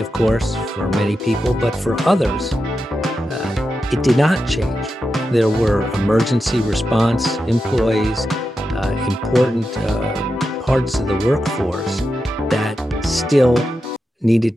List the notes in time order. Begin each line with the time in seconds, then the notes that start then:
0.02 muted clean electric guitar stroke
0.15 G1 C4 G4 B4 E5, closed hi-hat
0.27 C4 E4 G4 B4, muted clean electric guitar stroke, kick
0.41 A1 C4 E4 G4 A4, muted clean electric guitar stroke, kick, closed hi-hat
0.54 C4 G4 B4 E5
0.67 C4 G4 B4 E5, closed hi-hat
0.80 A1 C4 E4 G4 B4, muted clean electric guitar stroke
0.93 A2 C4 G4 B4 E5, snare, clap, closed hi-hat
1.07 muted clean electric guitar stroke
1.19 C4 E4 G4 B4, muted clean electric guitar stroke, open hi-hat
1.33 A1 C4 G4 B4 F#5
1.45 A1 C4 E4 G4 B4, muted clean electric guitar stroke, kick, closed hi-hat
1.59 C4 G4 B4 F#5
1.73 G1, muted clean electric guitar stroke, closed hi-hat
1.86 C4 E4 G4 B4, muted clean electric guitar stroke
1.99 muted clean electric guitar stroke, snare, clap, closed hi-hat
2.12 muted clean electric guitar stroke
2.25 B1 C4 G4 B4 E5, kick, closed hi-hat
2.38 C4 E4 G4 B4, muted clean electric guitar stroke
2.51 C2 D4 E4 G4 A4, muted clean electric guitar stroke, kick, closed hi-hat
2.64 D4 G4 A4 E5
2.78 D4 G4 A4 E5, closed hi-hat
2.91 D2 D4 E4 G4 C5, muted clean electric guitar stroke
3.04 D4 G4 A4 E5, snare, clap, closed hi-hat
3.17 E2, muted clean electric guitar stroke
3.29 D4 E4 G4 A4, muted clean electric guitar stroke, open hi-hat
3.43 G2 D4 G4 A4 F#5
3.56 C3 D4 E4 G4 A4, muted clean electric guitar stroke, kick, closed hi-hat
3.69 D4 G4 A4 F#5
3.83 D4 G4 A4 E5, kick, closed hi-hat
3.95 D2 D4 E4 G4 A4, muted clean electric guitar stroke
4.09 muted clean electric guitar stroke, snare, clap, closed hi-hat
4.22 D4 G4 A4 E5
4.35 B1 D4 G4 A4 E5, closed hi-hat
4.48 D4 E4 G4 A4, muted clean electric guitar stroke, kick
4.61 C2 D4 E4 G4 A4, muted clean electric guitar stroke, kick, closed hi-hat
4.75 D4 G4 A4 E5
4.88 D4 G4 A4 E5, closed hi-hat
5.01 C2 D4 E4 G4 A4, muted clean electric guitar stroke
5.14 C3 D4 G4 A4 E5, snare, clap, closed hi-hat
5.28 muted clean electric guitar stroke
5.41 D4 E4 G4 B4, muted clean electric guitar stroke, open hi-hat
5.54 C2 D4 G4 A4 F#5
5.67 C2 D4 E4 G4 B4, muted clean electric guitar stroke, kick, closed hi-hat
5.81 D4 G4 A4 F#5
5.94 A1 D4 G4 A4 E5, closed hi-hat
6.07 D4 E4 G4 A4, muted clean electric guitar stroke
6.20 muted clean electric guitar stroke, snare, clap, closed hi-hat
6.33 muted clean electric guitar stroke
6.46 G1 D4 G4 A4 E5, kick, open hi-hat
6.59 D4 E4 G4 A4, muted clean electric guitar stroke
6.72 A1 C4 E4 G4 B4, muted clean electric guitar stroke, kick, closed hi-hat
6.86 C4 G4 B4 E5
6.99 C4 G4 B4 E5, closed hi-hat
7.12 C2 C4 E4 G4 B4, muted clean electric guitar stroke
7.25 C4 G4 B4 E5, snare, clap, closed hi-hat
7.39 E2, muted clean electric guitar stroke
7.51 C4 E4 G4 B4, muted clean electric guitar stroke, open hi-hat
7.65 G2 C4 G4 B4 F#5
7.78 A2 C4 E4 G4 B4, muted clean electric guitar stroke, kick, closed hi-hat
7.91 C4 G4 B4 F#5
8.04 C4 G4 B4 E5, kick, closed hi-hat
8.17 C2 C4 E4 G4 B4, muted clean electric guitar stroke
8.30 muted clean electric guitar stroke, snare, clap, closed hi-hat
8.43 muted clean electric guitar stroke
8.57 G1 C4 G4 B4 E5, closed hi-hat
8.70 C4 E4 G4 B4, muted clean electric guitar stroke, kick
8.83 A1 C4 E4 G4 B4, muted clean electric guitar stroke, kick, closed hi-hat
8.96 C4 G4 B4 E5
9.09 C4 G4 B4 E5, closed hi-hat
9.22 A1 C4 E4 G4 B4, muted clean electric guitar stroke
9.35 A2 C4 G4 B4 E5, snare, clap, closed hi-hat
9.49 muted clean electric guitar stroke
9.62 C4 E4 G4 B4, muted clean electric guitar stroke, open hi-hat
9.75 A1 C4 G4 B4 F#5
9.88 A1 C4 E4 G4 B4, muted clean electric guitar stroke, kick, closed hi-hat
10.01 C4 G4 B4 F#5
10.14 G1 C4 G4 B4 E5, closed hi-hat
10.27 C4 E4 G4 B4, muted clean electric guitar stroke
10.41 snare, clap, closed hi-hat
10.55 muted clean electric guitar stroke
10.67 B1 C4 G4 B4 E5, kick, closed hi-hat
10.81 C4 E4 G4 B4, muted clean electric guitar stroke
10.94 C2 D4 E4 G4 A4, muted clean electric guitar stroke, kick, closed hi-hat
11.07 C4 E4 A4 D5
11.20 C4 E4 A4 D5, closed hi-hat
11.33 D2 D4 E4 G4 A4, muted clean electric guitar stroke
11.46 C4 E4 A4 D5, snare, clap, closed hi-hat
11.60 E2, muted clean electric guitar stroke
11.72 D4 E4 G4 A4, muted clean electric guitar stroke, open hi-hat
11.86 G2 C4 E4 A4 E5
11.98 C3 D4 E4 G4 A4, muted clean electric guitar stroke, kick, closed hi-hat
12.13 C4 E4 A4 E5
12.25 C4 E4 A4 D5, kick, closed hi-hat
12.39 D2 D4 E4 G4 A4, muted clean electric guitar stroke
12.51 C4 E4 A4 D5, snare, clap, closed hi-hat
12.65 muted clean electric guitar stroke
12.78 D2, muted clean electric guitar stroke, closed hi-hat
12.91 C4 D4 E4 G4 A4 D5, kick
13.04 E2 B3 D4 F#4 A4, muted clean electric guitar stroke, kick, closed hi-hat
13.17 D4 F#4 A4 D5
13.30 D4 F#4 A4 D5, closed hi-hat
13.44 E2 B3 D4 F#4 B4, muted clean electric guitar stroke
13.57 E3 D4 F#4 A4 D5, snare, clap, closed hi-hat
13.71 muted clean electric guitar stroke
13.83 B3 D4 F#4 B4, muted clean electric guitar stroke, open hi-hat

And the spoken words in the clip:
of course, for many people, but for others, uh, it did not change. There were emergency response employees, uh, important uh, parts of the workforce that still needed